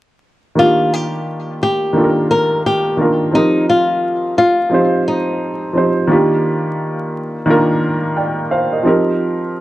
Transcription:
0.55 upright piano D#3 A#3 D4 F4, nylon-string guitar F4
0.60 upright piano G4
0.94 nylon-string guitar G4
1.63 nylon-string guitar G4
1.93 upright piano D#3 A#3 D4 F4
1.97 upright piano A4
2.04 upright piano A#4
2.31 nylon-string guitar A#4
2.66 nylon-string guitar G4
2.97 upright piano D#3 A#3 D4 F4
3.01 upright piano A#4
3.31 upright piano F3 C4 D#4 G4, nylon-string guitar D#4
3.35 upright piano A#4
3.69 nylon-string guitar F4
4.38 nylon-string guitar F4
4.69 upright piano F3 C4 D#4 G4
4.74 upright piano C5
5.08 nylon-string guitar D#4
5.73 upright piano F3 C4 D#4 G4
5.77 upright piano C5
6.07 upright piano D#3 A#3 D4 F4
6.12 upright piano G4
7.46 upright piano D#3 A#3 D4 F4
7.50 upright piano A#4
8.17 upright piano D5 G5
8.51 upright piano C5 F5
8.72 upright piano A#4 D#5
8.83 upright piano F3 C4 D#4 G4
8.88 upright piano A#4

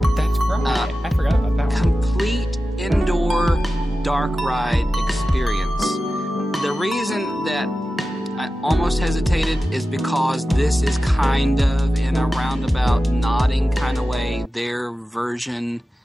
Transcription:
Already playing: synth keys E3 A3 B3 C#4 G#4, ambient pad A3 C#4 B4 G#5
0.03 808-style bass A1, synth bell C#6, kick
0.41 synth bell C#6
0.56 synth keys E3 A3 B3 C#4
0.61 synth keys G#4
0.75 cross-stick
1.11 808-style bass G#1, kick
1.28 808-style bass A1, synth keys E3 A3 B3 C#4, kick
1.33 synth keys A4
1.81 808-style bass A1, synth keys E3 A3 B3 C#4, kick
1.86 synth keys G#4
2.20 cross-stick
2.90 808-style bass D1, ambient pad D3 F#4 A4 E5, synth keys E3 A3 C#4 D4, kick
2.94 synth keys F4
3.01 synth keys F#4
3.30 synth bell A5
3.48 808-style bass D1, kick
3.65 cross-stick
4.18 synth keys E3 A3 C#4 D4
4.22 synth keys F#4
4.38 synth bell B5
4.70 808-style bass D1, synth keys E3 A3 C#4 D4, kick
4.75 synth keys A4
4.94 synth bell C#6
5.09 808-style bass F#1, cross-stick
5.29 808-style bass D1, kick
5.47 synth bell D6
5.79 synth keys G3 A3 B3 D4, ambient pad G3 B3 A4 A5, synth bell D6
5.84 synth keys F#4
6.35 synth keys G3 A3 B3 D4
6.40 synth keys G4
6.54 synth bell C#6, cross-stick
6.91 synth bell B5
7.07 synth keys G3 A3 B3 D4
7.12 synth keys E4
7.60 synth keys G3 A3 B3 D4
7.65 synth keys F#4
7.98 synth keys F#5, cross-stick
8.34 synth keys G5
8.68 808-style bass E1, synth keys E3 G3 B3 D#4, ambient pad E3 G#4 D#5 F#5, kick, closed hi-hat
8.73 synth keys G#3 F#4
8.90 closed hi-hat
9.07 closed hi-hat
9.26 808-style bass E1, kick, closed hi-hat
9.43 cross-stick, closed hi-hat
9.62 808-style bass G#2, closed hi-hat
9.80 closed hi-hat
9.96 synth keys E3 G#3 B3 D#4, closed hi-hat
10.00 synth keys F#4
10.16 closed hi-hat
10.34 closed hi-hat
10.48 808-style bass B1, synth keys E3 G#3 B3 D#4, kick, closed hi-hat
10.53 synth keys F#4
10.86 cross-stick, closed hi-hat
11.06 808-style bass A1, kick, closed hi-hat
11.21 synth keys E3 A3 B3 C#4, ambient pad A3 C#4 B4 G#5, closed hi-hat
11.26 synth keys G#4
11.59 808-style bass A1, kick, closed hi-hat
11.79 closed hi-hat
11.96 closed hi-hat
12.13 synth keys E3 A3 B3 C#4, closed hi-hat
12.18 synth keys D#4
12.32 cross-stick, closed hi-hat
12.51 closed hi-hat
12.68 808-style bass G#1, kick, closed hi-hat
12.85 808-style bass A1, synth keys E3 A3 B3 C#4, kick, closed hi-hat
12.90 synth keys G#4
13.05 closed hi-hat
13.23 closed hi-hat
13.39 808-style bass A1, synth keys E5, kick, closed hi-hat
13.60 synth keys F#4 A4
13.76 synth keys G#4 B4 G#5, cross-stick, closed hi-hat
13.96 synth keys A4 C#5, closed hi-hat
14.12 synth keys B4 D#5 B5, closed hi-hat
14.32 synth keys C#5 E5

